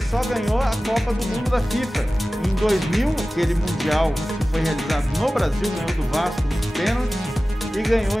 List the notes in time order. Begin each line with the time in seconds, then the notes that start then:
Already playing: G#2 G#3 D#4 B4
0.11 G#2, cabasa
0.23 G#3, open hi-hat, cabasa
0.36 cross-stick, closed hi-hat, cabasa
0.48 D#3, kick, closed hi-hat, cabasa
0.60 G#1, snare, cabasa
0.72 G#2, open hi-hat, cabasa
0.84 snare, closed hi-hat, cabasa
0.97 G#2, kick, cross-stick, clap, closed hi-hat, cabasa
1.10 G#3, cabasa
1.21 F#3, open hi-hat, cabasa
1.34 B2, closed hi-hat, cabasa
1.46 D#3, kick, closed hi-hat, cabasa
1.59 G#2, cabasa
1.71 G#3, cross-stick, open hi-hat, cabasa
1.83 closed hi-hat, cabasa
1.95 D#3, kick, clap, closed hi-hat, cabasa
2.07 G#1, cabasa
2.20 G#2, open hi-hat, cabasa
2.33 cross-stick, closed hi-hat, cabasa
2.44 G#2, kick, closed hi-hat, cabasa
2.57 G#3, snare, cabasa
2.69 F#3, open hi-hat, cabasa
2.82 B2, snare, closed hi-hat, cabasa
2.94 D#3, kick, cross-stick, clap, closed hi-hat, cabasa
3.06 G#2, cabasa
3.18 G#3, open hi-hat, cabasa
3.30 closed hi-hat, cabasa
3.43 D#3, kick, closed hi-hat, cabasa
3.55 G#1, cabasa
3.67 G#2, cross-stick, open hi-hat, cabasa
3.80 snare, closed hi-hat, cabasa
3.91 G#3, kick, clap, closed hi-hat, cabasa
4.05 G#3, cabasa
4.16 D#3, open hi-hat, cabasa
4.29 G#3, cross-stick, closed hi-hat, cabasa
4.41 D#3 G#4, kick, closed hi-hat, cabasa
4.53 G#3, snare, cabasa
4.65 G#3, open hi-hat, cabasa
4.79 snare, closed hi-hat, cabasa
4.90 D#3, kick, cross-stick, clap, closed hi-hat, cabasa
5.03 G#1, cabasa
5.14 G#2, open hi-hat, cabasa
5.28 closed hi-hat, cabasa
5.39 G#2, kick, closed hi-hat, cabasa
5.52 G#3, cabasa
5.64 F#3, cross-stick, open hi-hat, cabasa
5.76 B2, closed hi-hat, cabasa
5.88 D#3, kick, clap, closed hi-hat, cabasa
6.01 G#3, cabasa
6.13 G#3, open hi-hat, cabasa
6.26 cross-stick, closed hi-hat, cabasa
6.38 D#3, kick, closed hi-hat, cabasa
6.51 G#1, snare, cabasa
6.62 G#2, open hi-hat, cabasa
6.74 snare, closed hi-hat, cabasa
6.87 G#2, kick, cross-stick, clap, closed hi-hat, cabasa
6.99 G#3, cabasa
7.12 F#3, open hi-hat, cabasa
7.24 B2, closed hi-hat, cabasa
7.36 D#3, kick, closed hi-hat, cabasa
7.49 G#3, cabasa
7.61 G#3, cross-stick, open hi-hat, cabasa
7.73 closed hi-hat, cabasa
7.85 D#3, kick, clap, closed hi-hat, cabasa
7.98 G#1, cabasa
8.10 G#2, open hi-hat, cabasa